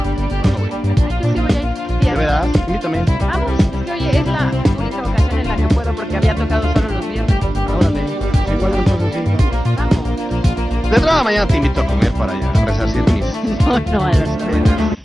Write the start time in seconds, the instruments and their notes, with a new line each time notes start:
Already playing: string machine A#3 D4 G4 D5
0.04 analog synth bass G1, violin section G3, closed hi-hat
0.18 analog synth bass G1, violin section G3, closed hi-hat
0.30 analog synth bass G1, violin section G4, closed hi-hat
0.44 analog synth bass G2, violin section G3, kick, snare, closed hi-hat
0.57 analog synth bass G2, violin section A4, closed hi-hat
0.71 violin section G3, closed hi-hat
0.84 analog synth bass G2, violin section G3, closed hi-hat
0.97 analog synth bass A#1, violin section D4, string machine F4 C5, kick, closed hi-hat
1.10 analog synth bass A#1, violin section F4, closed hi-hat
1.23 analog synth bass A#2, violin section D4, closed hi-hat
1.36 analog synth bass A#1, violin section F4, closed hi-hat
1.49 analog synth bass A#1, kick, snare, closed hi-hat
1.62 analog synth bass A#1, violin section F4, closed hi-hat
1.76 violin section F4, closed hi-hat
1.89 analog synth bass A#1, violin section F4, closed hi-hat
2.02 analog synth bass A#1, violin section D4, kick, closed hi-hat
2.15 analog synth bass A#1, violin section F4, closed hi-hat
2.29 analog synth bass A#1, violin section F4, closed hi-hat
2.42 analog synth bass A#1, violin section D4, closed hi-hat
2.54 analog synth bass F1, violin section F4, kick, snare, closed hi-hat
2.68 analog synth bass F1, violin section F4, closed hi-hat
2.81 violin section F4, closed hi-hat
2.94 analog synth bass F1, violin section F4, closed hi-hat
3.07 analog synth bass C2, string machine G3 C4 E4, violin section E4, kick, closed hi-hat
3.20 analog synth bass C2, violin section G3, kick, closed hi-hat
3.33 analog synth bass C2, violin section E4, closed hi-hat
3.47 analog synth bass C2, violin section G3, closed hi-hat
3.59 analog synth bass G1, kick, snare, closed hi-hat
3.73 analog synth bass C2, violin section G3, closed hi-hat
3.87 violin section G3, closed hi-hat
4.00 analog synth bass C2, violin section G3, closed hi-hat
4.13 analog synth bass C2, violin section D4, kick, closed hi-hat
4.26 analog synth bass C2, violin section G3, closed hi-hat
4.39 analog synth bass C2, violin section G3, closed hi-hat
4.52 analog synth bass C2, violin section C4, closed hi-hat
4.65 analog synth bass G1, violin section G3, kick, snare, closed hi-hat
4.78 analog synth bass G1, violin section A#3, closed hi-hat
4.91 violin section G3, closed hi-hat
5.05 analog synth bass G1, violin section G3, closed hi-hat
5.18 analog synth bass D2, string machine A3 D4 F4, violin section F4, kick, closed hi-hat
5.31 analog synth bass D2, violin section A3, closed hi-hat
5.44 analog synth bass D1, violin section F4, closed hi-hat
5.58 analog synth bass D2, violin section A3, closed hi-hat
5.70 analog synth bass D2, kick, snare, closed hi-hat
5.84 analog synth bass D2, violin section A3, closed hi-hat
5.97 violin section A3, closed hi-hat
6.10 analog synth bass D2, violin section A3, closed hi-hat
6.22 analog synth bass D2, violin section F4, kick, closed hi-hat
6.36 analog synth bass D2, violin section A3, closed hi-hat
6.49 analog synth bass D2, violin section A3, closed hi-hat
6.62 analog synth bass D2, violin section F4, closed hi-hat
6.76 analog synth bass A1, violin section A3, kick, snare, closed hi-hat
6.89 analog synth bass A1, violin section G4, closed hi-hat
7.02 violin section A3, closed hi-hat
7.15 analog synth bass A1, violin section A3, closed hi-hat
7.28 analog synth bass G1, string machine A#3 G4 D5, violin section G4, kick, closed hi-hat
7.41 analog synth bass G1, violin section G3, kick, closed hi-hat
7.55 analog synth bass G1, violin section G4, closed hi-hat
7.68 analog synth bass G1, violin section G3, closed hi-hat
7.81 analog synth bass G2, kick, snare, closed hi-hat
7.94 analog synth bass G1, violin section G3, closed hi-hat
8.07 violin section G3, closed hi-hat
8.21 analog synth bass G1, violin section G3, closed hi-hat
8.34 analog synth bass G1, violin section G4, kick, closed hi-hat
8.47 analog synth bass G1, violin section G3, closed hi-hat
8.60 analog synth bass G1, violin section G3, closed hi-hat
8.73 analog synth bass G1, violin section G4, closed hi-hat
8.86 analog synth bass G2, violin section G3, kick, snare, closed hi-hat
9.00 analog synth bass G2, violin section A4, closed hi-hat
9.12 violin section G3, closed hi-hat
9.26 analog synth bass G2, violin section G3, closed hi-hat
9.39 analog synth bass A#1, string machine D4 F4 C5, violin section F4, kick, closed hi-hat
9.52 analog synth bass A#1, violin section A#3, closed hi-hat
9.65 analog synth bass A#2, violin section F4, closed hi-hat
9.78 analog synth bass A#1, violin section A#3, closed hi-hat
9.91 analog synth bass A#1, kick, snare, closed hi-hat
10.04 analog synth bass A#1, violin section A#3, closed hi-hat
10.18 violin section A#3, closed hi-hat
10.31 analog synth bass A#1, violin section A#3, closed hi-hat
10.44 analog synth bass A#1, violin section F4, kick, closed hi-hat
10.57 analog synth bass A#1, violin section A#3, closed hi-hat
10.70 analog synth bass A#1, violin section A#3, closed hi-hat
10.84 analog synth bass A#1, violin section F4, closed hi-hat
10.97 analog synth bass F1, violin section A#3, kick, snare, closed hi-hat
11.10 analog synth bass F1, violin section G4, closed hi-hat
11.23 violin section A#3, closed hi-hat
11.36 analog synth bass F1, violin section A#3, closed hi-hat
11.49 analog synth bass C2, string machine G3 C4 E4, violin section E4, kick, closed hi-hat
11.62 analog synth bass C2, violin section G3, kick, closed hi-hat
11.76 analog synth bass C2, violin section E4, closed hi-hat
11.89 analog synth bass C2, violin section G3, closed hi-hat
12.02 analog synth bass G1, kick, snare, closed hi-hat
12.15 analog synth bass C2, violin section G3, closed hi-hat
12.28 violin section G3, closed hi-hat
12.41 analog synth bass C2, violin section G3, closed hi-hat
12.55 analog synth bass A2, string machine A3 D4 E4 D5, violin section E4, kick, closed hi-hat
12.68 analog synth bass G1, violin section A3, closed hi-hat
12.80 analog synth bass A1, violin section A3, closed hi-hat
12.94 analog synth bass A1, violin section D4, closed hi-hat
13.07 analog synth bass E2, violin section A3, kick, snare, closed hi-hat
13.20 analog synth bass A1, violin section C4, closed hi-hat
13.34 violin section A3, closed hi-hat
13.47 analog synth bass A1, violin section A3, closed hi-hat
13.60 analog synth bass D2, string machine A3 D4 F4 C5, violin section F4, kick, closed hi-hat, mid tom, riser
13.73 analog synth bass D2, violin section A3, closed hi-hat
13.86 analog synth bass D1, violin section F4, closed hi-hat
13.99 analog synth bass D2, violin section A3, closed hi-hat
14.12 analog synth bass D2, kick, closed hi-hat, mid tom
14.25 analog synth bass D2, violin section A3, closed hi-hat
14.39 violin section A3, closed hi-hat
14.52 analog synth bass D2, violin section A3, closed hi-hat
14.65 analog synth bass D2, violin section F4, kick, closed hi-hat, mid tom
14.78 analog synth bass D2, violin section A3, closed hi-hat
14.92 analog synth bass D2, violin section A3